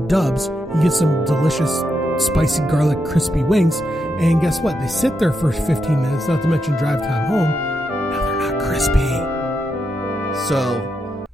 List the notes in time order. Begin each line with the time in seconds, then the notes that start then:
Already playing: A2
0.09 G3
0.67 A2 C3 A4
0.98 G2
1.28 A2 C5
1.57 F2 D5
1.88 E2 C5
2.18 G2
2.48 F2 D3 F4
2.78 E2 A4
3.08 F2 D3
3.38 G2
3.69 A2 C5
4.00 E2
4.30 E2 G4 G5
4.62 B4
4.92 G2 C5 E5
5.22 A2
5.52 G#2 G#4 E5
5.81 B4
6.10 A2 E4 C5
6.41 G2
6.70 A2 E5
7.01 G5
7.29 D3 F4 F5
7.59 C3
7.89 G2 B3 G4 D5
8.19 D4
8.49 B2 E5
8.80 D3 F5
9.09 E3 C4 G4 E5
9.41 C3
9.72 G2 B3 B4 D5
10.04 A3
10.34 G3
10.65 B3
10.97 A3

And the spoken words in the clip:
Dubs, you get some delicious spicy garlic crispy wings, and mm. guess what? They sit there for fifteen minutes. Not to mention drive time home. Now they're not crispy. So,